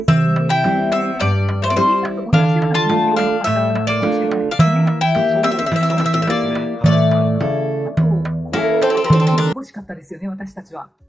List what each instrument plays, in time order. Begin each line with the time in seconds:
0.08 steel-string acoustic guitar C3, mandolin C4, bouzouki E5, darbuka dum
0.36 darbuka tek
0.49 mandolin E4, bouzouki G5
0.64 steel-string acoustic guitar G3 C4 E4, darbuka tek
0.78 darbuka tek
0.92 mandolin C4, bouzouki E5, darbuka tek
1.20 steel-string acoustic guitar G2, mandolin G3, bouzouki D5, darbuka tek
1.49 darbuka tek
1.62 mandolin A3, bouzouki C5
1.70 mandolin A#3, bouzouki D5
1.76 mandolin G3, steel-string acoustic guitar G3 C4 E4, bouzouki C5, darbuka tek
2.05 darbuka tek
2.33 steel-string acoustic guitar D3, mandolin D4, bouzouki F5, darbuka dum
2.62 darbuka tek
2.74 mandolin F4, bouzouki A5
2.89 steel-string acoustic guitar A3 D4 F4, darbuka tek
3.04 darbuka tek
3.16 mandolin D4, bouzouki F5, darbuka tek
3.44 steel-string acoustic guitar A2, mandolin A3, bouzouki E5, darbuka tek
3.75 darbuka tek
3.87 mandolin A#3, bouzouki D5
4.02 steel-string acoustic guitar A3 D4 F4, darbuka tek
4.31 darbuka tek
4.51 mandolin D4, bouzouki F5
4.59 steel-string acoustic guitar E3, mandolin A#3, bouzouki E5, darbuka dum
4.87 darbuka tek
5.01 mandolin E4, bouzouki G5
5.15 steel-string acoustic guitar A#3 E4 G4, darbuka tek
5.30 darbuka tek
5.43 mandolin C4, bouzouki E5, darbuka tek
5.51 mandolin C4, bouzouki E5
5.58 mandolin C4, bouzouki E5
5.66 mandolin C4, bouzouki E5
5.71 steel-string acoustic guitar E3, mandolin C4, darbuka tek
5.76 bouzouki E5
5.81 mandolin C4, bouzouki E5
5.89 mandolin C4, bouzouki E5
5.97 mandolin C4, bouzouki E5, darbuka tek
6.04 mandolin C4, bouzouki E5
6.13 mandolin C4, bouzouki E5
6.22 mandolin C4, bouzouki E5
6.27 steel-string acoustic guitar A#3 E4 G4, mandolin A#3, bouzouki D5, darbuka tek
6.55 darbuka tek
6.84 steel-string acoustic guitar A2, mandolin A3, bouzouki D5, darbuka dum
7.11 darbuka tek
7.27 darbuka tek
7.40 steel-string acoustic guitar C#3 E4 A4, darbuka tek
7.97 steel-string acoustic guitar E2, darbuka tek, darbuka dum
8.25 darbuka tek
8.53 bouzouki A#3, steel-string acoustic guitar C#4 E4 A4, mandolin E4, darbuka tek
8.68 darbuka tek
8.82 bouzouki C4, mandolin A4, darbuka tek
8.90 bouzouki C4, mandolin A4
8.97 bouzouki C4, mandolin A4
9.04 bouzouki C4, mandolin A4
9.10 steel-string acoustic guitar D3, bouzouki C4, mandolin A4, darbuka dum
9.20 bouzouki C4, mandolin A4
9.27 bouzouki C4, mandolin A4
9.38 bouzouki D4, mandolin A#4, darbuka tek